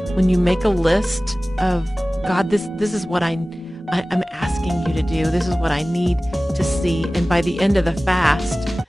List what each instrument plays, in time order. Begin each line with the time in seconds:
Already playing: grand piano C#5
0.04 sub bass F#1, tine electric piano E3 A3 B3, shaker
0.09 tine electric piano G#4
0.22 shaker
0.34 shaker
0.49 grand piano B4, cross-stick
0.60 shaker
0.77 shaker
0.87 grand piano B4, shaker
1.04 cross-stick, shaker
1.15 shaker
1.31 shaker
1.43 shaker
1.58 grand piano F#5, shaker
1.70 shaker
1.86 shaker
1.97 grand piano C#5, shaker
2.13 shaker
2.23 tine electric piano E3 A3 B3, grand piano F#5
2.28 tine electric piano E4
3.88 grand piano F#5
4.15 grand piano F5
4.41 log drum bass C#2, tine electric piano E3 G#3 B3 C#4, grand piano G#5, kick, shaker
4.46 tine electric piano F3 G#4
4.59 shaker
4.70 grand piano F5, open hi-hat, shaker
4.86 log drum bass C#2, cross-stick
4.97 kick, shaker
5.13 shaker
5.24 log drum bass B1, open hi-hat, shaker
5.40 cross-stick, shaker
5.51 grand piano F5, kick, shaker
5.68 shaker
5.79 open hi-hat, shaker
5.95 shaker
6.06 log drum bass B1, kick, shaker
6.22 shaker
6.33 log drum bass C#2, grand piano C#5, open hi-hat, shaker
6.49 log drum bass C#2, shaker
6.59 log drum bass C#2, tine electric piano F3 G#3 B3 C#4, grand piano C#5, kick, shaker
6.64 tine electric piano G#4
6.77 shaker
6.88 open hi-hat, shaker
7.04 cross-stick
7.15 kick, snare, shaker
7.31 shaker
7.43 log drum bass B1, open hi-hat, shaker
7.58 cross-stick, shaker
7.70 kick, shaker
7.86 shaker
7.97 log drum bass B1, open hi-hat, shaker
8.13 shaker
8.24 log drum bass G1, tine electric piano G3 A#3 C4 F4 A4, grand piano F5, kick, shaker
8.40 snare, shaker
8.51 log drum bass A1, grand piano E5, open hi-hat, shaker
8.67 snare, shaker
8.77 log drum bass F#1, tine electric piano F#3 A3 B3 E4, grand piano F#5, kick, shaker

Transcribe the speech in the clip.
when you make a list of God, this this is what I, I am asking you to do. This is what I need to see, and by the end of the fast,